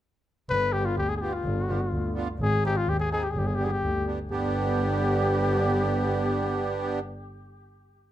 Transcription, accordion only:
0, 0, Header, 1, 2, 480
1, 0, Start_track
1, 0, Tempo, 479616
1, 494, Time_signature, 2, 2, 24, 8
1, 8121, End_track
2, 0, Start_track
2, 0, Title_t, "Accordion"
2, 0, Program_c, 0, 21
2, 733, Note_on_c, 0, 59, 57
2, 736, Note_on_c, 0, 62, 51
2, 744, Note_on_c, 0, 67, 63
2, 853, Note_off_c, 0, 59, 0
2, 854, Note_off_c, 0, 62, 0
2, 858, Note_off_c, 0, 67, 0
2, 1208, Note_on_c, 0, 59, 61
2, 1210, Note_on_c, 0, 62, 53
2, 1218, Note_on_c, 0, 65, 72
2, 1329, Note_off_c, 0, 59, 0
2, 1330, Note_off_c, 0, 62, 0
2, 1334, Note_off_c, 0, 65, 0
2, 1672, Note_on_c, 0, 59, 55
2, 1681, Note_on_c, 0, 62, 60
2, 1682, Note_on_c, 0, 67, 67
2, 1800, Note_off_c, 0, 59, 0
2, 1804, Note_off_c, 0, 62, 0
2, 1804, Note_off_c, 0, 67, 0
2, 2145, Note_on_c, 0, 59, 81
2, 2155, Note_on_c, 0, 62, 66
2, 2165, Note_on_c, 0, 65, 84
2, 2275, Note_off_c, 0, 59, 0
2, 2280, Note_off_c, 0, 62, 0
2, 2285, Note_off_c, 0, 65, 0
2, 2631, Note_on_c, 0, 60, 57
2, 2638, Note_on_c, 0, 63, 55
2, 2648, Note_on_c, 0, 68, 71
2, 2757, Note_off_c, 0, 60, 0
2, 2760, Note_off_c, 0, 63, 0
2, 2765, Note_off_c, 0, 68, 0
2, 3107, Note_on_c, 0, 60, 62
2, 3115, Note_on_c, 0, 68, 75
2, 3116, Note_on_c, 0, 63, 58
2, 3234, Note_off_c, 0, 60, 0
2, 3238, Note_off_c, 0, 63, 0
2, 3238, Note_off_c, 0, 68, 0
2, 3586, Note_on_c, 0, 59, 60
2, 3593, Note_on_c, 0, 62, 55
2, 3595, Note_on_c, 0, 67, 68
2, 3713, Note_off_c, 0, 59, 0
2, 3716, Note_off_c, 0, 62, 0
2, 3717, Note_off_c, 0, 67, 0
2, 4067, Note_on_c, 0, 62, 59
2, 4069, Note_on_c, 0, 59, 63
2, 4074, Note_on_c, 0, 67, 69
2, 4193, Note_off_c, 0, 62, 0
2, 4194, Note_off_c, 0, 59, 0
2, 4197, Note_off_c, 0, 67, 0
2, 4311, Note_on_c, 0, 67, 93
2, 4313, Note_on_c, 0, 59, 77
2, 4319, Note_on_c, 0, 62, 69
2, 7001, Note_off_c, 0, 67, 0
2, 7002, Note_off_c, 0, 59, 0
2, 7005, Note_off_c, 0, 62, 0
2, 8121, End_track
0, 0, End_of_file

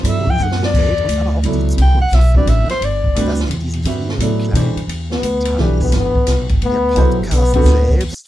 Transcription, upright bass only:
0, 0, Header, 1, 3, 480
1, 0, Start_track
1, 0, Tempo, 346220
1, 1031, Time_signature, 3, 2, 24, 8
1, 11292, End_track
2, 0, Start_track
2, 0, Title_t, "Upright bass"
2, 0, Program_c, 0, 32
2, 45, Note_on_c, 0, 43, 88
2, 524, Note_off_c, 0, 43, 0
2, 530, Note_on_c, 0, 42, 95
2, 1007, Note_off_c, 0, 42, 0
2, 1020, Note_on_c, 0, 40, 90
2, 1489, Note_off_c, 0, 40, 0
2, 1497, Note_on_c, 0, 38, 92
2, 1970, Note_off_c, 0, 38, 0
2, 1982, Note_on_c, 0, 37, 85
2, 2453, Note_off_c, 0, 37, 0
2, 2463, Note_on_c, 0, 36, 80
2, 2925, Note_off_c, 0, 36, 0
2, 2933, Note_on_c, 0, 35, 89
2, 3393, Note_off_c, 0, 35, 0
2, 3401, Note_on_c, 0, 33, 97
2, 3706, Note_off_c, 0, 33, 0
2, 3893, Note_on_c, 0, 31, 83
2, 4368, Note_off_c, 0, 31, 0
2, 4377, Note_on_c, 0, 38, 99
2, 4833, Note_off_c, 0, 38, 0
2, 4842, Note_on_c, 0, 40, 97
2, 5322, Note_off_c, 0, 40, 0
2, 5329, Note_on_c, 0, 43, 84
2, 5791, Note_off_c, 0, 43, 0
2, 5799, Note_on_c, 0, 45, 90
2, 6275, Note_off_c, 0, 45, 0
2, 6284, Note_on_c, 0, 47, 102
2, 6586, Note_off_c, 0, 47, 0
2, 6755, Note_on_c, 0, 40, 86
2, 7230, Note_off_c, 0, 40, 0
2, 7238, Note_on_c, 0, 38, 89
2, 7719, Note_off_c, 0, 38, 0
2, 7728, Note_on_c, 0, 35, 94
2, 8198, Note_off_c, 0, 35, 0
2, 8206, Note_on_c, 0, 31, 90
2, 8506, Note_off_c, 0, 31, 0
2, 8683, Note_on_c, 0, 36, 84
2, 8843, Note_off_c, 0, 36, 0
2, 8843, Note_on_c, 0, 35, 61
2, 8994, Note_off_c, 0, 35, 0
2, 9002, Note_on_c, 0, 31, 69
2, 9155, Note_off_c, 0, 31, 0
2, 9163, Note_on_c, 0, 38, 88
2, 9634, Note_off_c, 0, 38, 0
2, 9642, Note_on_c, 0, 36, 82
2, 9807, Note_off_c, 0, 36, 0
2, 9807, Note_on_c, 0, 35, 56
2, 9957, Note_off_c, 0, 35, 0
2, 9965, Note_on_c, 0, 31, 65
2, 10113, Note_off_c, 0, 31, 0
2, 10121, Note_on_c, 0, 35, 86
2, 10583, Note_off_c, 0, 35, 0
2, 10591, Note_on_c, 0, 38, 97
2, 11075, Note_off_c, 0, 38, 0
2, 11085, Note_on_c, 0, 40, 82
2, 11292, Note_off_c, 0, 40, 0
2, 11292, End_track
3, 0, Start_track
3, 0, Title_t, "Muted upright bass strokes"
3, 3726, Note_on_c, 9, 29, 40
3, 3865, Note_off_c, 9, 29, 0
3, 6596, Note_on_c, 9, 29, 42
3, 6735, Note_off_c, 9, 29, 0
3, 8525, Note_on_c, 9, 29, 46
3, 8664, Note_off_c, 9, 29, 0
3, 11292, End_track
0, 0, End_of_file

